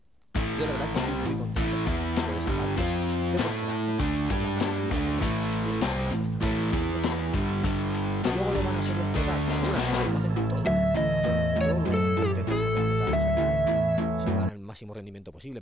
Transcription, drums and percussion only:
0.35 kick, closed hi-hat
0.66 closed hi-hat
0.95 snare, closed hi-hat
1.25 closed hi-hat
1.56 kick, closed hi-hat
1.87 kick, closed hi-hat
2.16 snare, closed hi-hat
2.47 kick, closed hi-hat
2.77 kick, closed hi-hat
3.09 closed hi-hat
3.38 snare, closed hi-hat
3.69 closed hi-hat
3.99 kick, closed hi-hat
4.30 kick, closed hi-hat
4.60 snare, closed hi-hat
4.91 kick, closed hi-hat
5.22 kick, closed hi-hat
5.53 closed hi-hat
5.81 snare, closed hi-hat
6.12 closed hi-hat
6.42 kick, closed hi-hat
6.73 kick, closed hi-hat
7.03 snare, closed hi-hat
7.34 kick, closed hi-hat
7.64 kick, closed hi-hat
7.94 closed hi-hat
8.24 snare, closed hi-hat
8.55 kick, closed hi-hat
8.85 closed hi-hat
9.16 kick, closed hi-hat
9.48 snare
9.63 snare
9.78 snare
9.92 snare

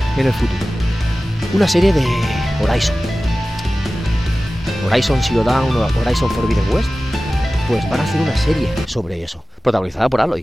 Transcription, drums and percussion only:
0.19 open hi-hat
0.40 kick, open hi-hat
0.60 snare, open hi-hat
0.80 kick, open hi-hat
1.01 kick, open hi-hat
1.22 open hi-hat
1.41 snare, open hi-hat
1.62 open hi-hat
1.81 kick, open hi-hat
2.02 open hi-hat
2.22 snare, open hi-hat
2.43 open hi-hat
2.63 kick, open hi-hat
2.84 kick, open hi-hat
3.03 snare, open hi-hat
3.14 snare
3.24 kick, open hi-hat
3.44 open hi-hat
3.64 kick, open hi-hat
3.85 snare, open hi-hat
4.06 kick, open hi-hat
4.26 kick, open hi-hat
4.46 open hi-hat
4.66 snare, open hi-hat
4.77 snare
4.87 open hi-hat
5.08 kick, open hi-hat
5.28 open hi-hat
5.49 snare, open hi-hat
5.69 open hi-hat
5.89 kick, open hi-hat
6.10 kick, open hi-hat
6.30 snare, open hi-hat
6.51 kick, open hi-hat
6.72 kick, open hi-hat
6.92 open hi-hat
7.12 snare, open hi-hat
7.32 kick, open hi-hat
7.53 kick, open hi-hat
7.73 open hi-hat
7.93 snare, open hi-hat
8.14 open hi-hat
8.35 kick, open hi-hat
8.56 open hi-hat
8.76 snare, open hi-hat

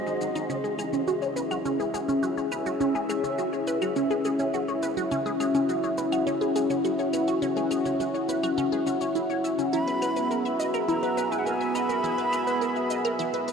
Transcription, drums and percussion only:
0.07 shaker
0.21 shaker
0.36 shaker
0.50 shaker
0.64 shaker
0.79 claves, shaker
0.93 shaker
1.08 shaker
1.22 shaker
1.37 shaker
1.51 claves, shaker
1.65 shaker
1.80 shaker
1.94 shaker
2.09 shaker
2.23 shaker
2.37 shaker
2.52 claves, shaker
2.66 shaker
2.81 shaker
2.95 shaker
3.10 claves, shaker
3.24 shaker
3.38 shaker
3.53 shaker
3.67 shaker
3.82 claves, shaker
3.96 shaker
4.11 shaker
4.25 shaker
4.39 shaker
4.54 shaker
4.68 shaker
4.83 shaker
4.97 shaker
5.12 shaker
5.26 shaker
5.40 claves, shaker
5.55 shaker
5.69 shaker
5.84 shaker
5.98 shaker
6.12 claves, shaker
6.27 shaker
6.42 shaker
6.56 shaker
6.70 shaker
6.85 shaker
6.99 shaker
7.13 claves, shaker
7.28 shaker
7.42 shaker
7.57 shaker
7.71 claves, shaker
7.86 shaker
8.00 shaker
8.15 shaker
8.29 shaker
8.44 claves, shaker
8.58 shaker
8.72 shaker
8.87 shaker
9.01 shaker
9.15 shaker
9.30 shaker
9.44 shaker
9.59 shaker
9.73 shaker
9.88 shaker
10.02 claves, shaker
10.16 shaker
10.31 shaker
10.46 shaker
10.60 shaker
10.74 claves, shaker
10.89 shaker
11.03 shaker
11.18 shaker
11.32 shaker
11.47 shaker
11.61 shaker
11.75 claves, shaker
11.90 shaker
12.04 shaker
12.18 shaker
12.33 claves, shaker
12.47 shaker
12.62 shaker
12.76 shaker
12.90 shaker
13.05 claves, shaker
13.19 shaker
13.34 shaker
13.48 shaker

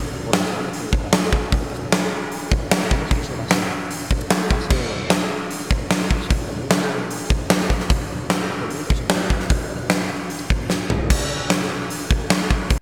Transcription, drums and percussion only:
0.33 snare, open hi-hat
0.73 open hi-hat
0.93 kick
1.13 snare, open hi-hat
1.33 kick
1.52 kick, open hi-hat
1.92 snare, open hi-hat
2.32 open hi-hat
2.52 kick
2.71 snare, open hi-hat
2.81 snare
2.91 kick
3.11 kick, open hi-hat
3.51 snare, open hi-hat
3.91 open hi-hat
4.11 kick
4.31 snare, open hi-hat
4.51 kick
4.70 kick, crash
5.10 snare, open hi-hat
5.51 open hi-hat
5.71 kick
5.91 snare, open hi-hat
6.01 snare
6.11 kick
6.30 kick, open hi-hat
6.71 snare, open hi-hat
7.11 open hi-hat
7.30 kick
7.50 snare, open hi-hat
7.60 snare
7.70 kick
7.80 snare
7.90 kick, open hi-hat
8.30 snare, open hi-hat
8.70 open hi-hat
8.90 kick
9.10 snare, open hi-hat
9.30 kick
9.40 snare
9.50 kick, open hi-hat
9.90 snare, open hi-hat
10.30 open hi-hat
10.50 kick
10.70 snare
10.90 floor tom
11.10 kick, crash
11.50 snare, open hi-hat
11.90 open hi-hat
12.11 kick
12.30 snare, open hi-hat
12.51 kick
12.70 kick, open hi-hat

